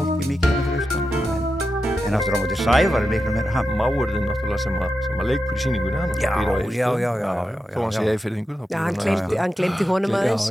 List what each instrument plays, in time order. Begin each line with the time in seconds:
Already playing: tonewheel organ F2 D#4
0.22 closed hi-hat
0.43 hollow-body jazz guitar D#3 A3 D4, tonewheel organ F4, kick, ride
0.54 tonewheel organ C2
0.78 tonewheel organ G4
0.90 tonewheel organ F4, closed hi-hat
1.11 hollow-body jazz guitar A#3 E4 A4, open hi-hat
1.24 tonewheel organ C2 E4, kick, open hi-hat
1.59 tonewheel organ B1 G4, closed hi-hat
1.83 hollow-body jazz guitar A#3 E4 A4, open hi-hat
1.96 tonewheel organ G1 A#4, kick, open hi-hat
2.20 tonewheel organ C5
2.35 closed hi-hat
2.55 tonewheel organ C#2, hollow-body jazz guitar A#3 E4
2.59 hollow-body jazz guitar A4
2.68 tonewheel organ C2, hollow-body jazz guitar A#3, kick
2.72 hollow-body jazz guitar E4, tonewheel organ C5, crash
2.80 hollow-body jazz guitar A4
2.97 cymbal swell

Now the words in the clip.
fólki mikið þarna fyrir austan og svona, en, En aftur á móti Sævar er miklu meira ham. Máurðin náttúrulega sem, a, sem að leikur í síningunni hann Já, náttúrulega býr á já, já, já, já, já, Þó hann sé eifirðingur Já, hann gleymdi, hann gleymdi honum aðeins.